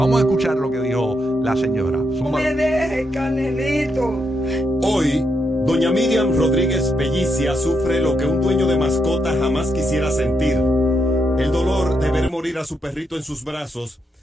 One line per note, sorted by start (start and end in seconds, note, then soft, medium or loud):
0.00 0.30 C2 medium
0.00 0.28 C3 medium
0.00 12.28 C4 medium
0.00 12.28 G4 medium
0.00 0.29 A#4 medium
0.00 12.28 D#5 medium
0.30 12.28 C2 medium
0.30 12.28 C3 medium
3.73 11.15 C5 medium
10.86 12.28 A#4 medium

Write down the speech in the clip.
Vamos a escuchar lo que dijo la señora. No me dejes, Canelito. Hoy, doña Miriam Rodríguez Pellicia sufre lo que un dueño de mascota jamás quisiera sentir. El dolor de ver morir a su perrito en sus brazos,